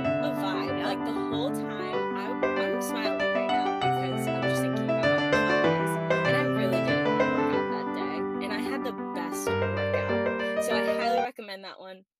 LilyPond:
<<
  \new Staff \with { instrumentName = "Grand piano" } { \time 3/4 \key g \major \tempo 4 = 96 e''4 d''4 r4 | b'8. c''16 d''8. e''16 d''16 e''16 fis''16 g''16 | fis''8. e''16 d''8. e''16 d''16 d''16 c''16 d''16 | b'8. c''16 d''8. e''16 d''16 b'16 c''16 a'16 |
b'2 r4 | \key g \minor bes'16 c''16 d''16 c''16 d''16 c''16 d''16 ees''16 d''16 ees''16 f''16 g''16 | }
  \new Staff \with { instrumentName = "Grand piano" } { \time 3/4 \key g \major d16 b16 d'16 g'16 d16 b16 d'16 g'16 d16 a16 d'16 fis'16 | g16 b16 d'16 g'16 g16 b16 d'16 g'16 g16 b16 d'16 g'16 | c16 c'16 a16 e'16 c16 c'16 a16 e'16 d16 d'16 a16 fis'16 | e16 g16 e'16 g16 c16 c'16 a16 e'16 d16 a16 c'16 d'16 |
g16 b16 d'16 g'16 g16 b16 d'16 g'16 g16 b16 d'16 g'16 | \key g \minor g,4 <g bes bes'>4 <g bes bes'>4 | }
>>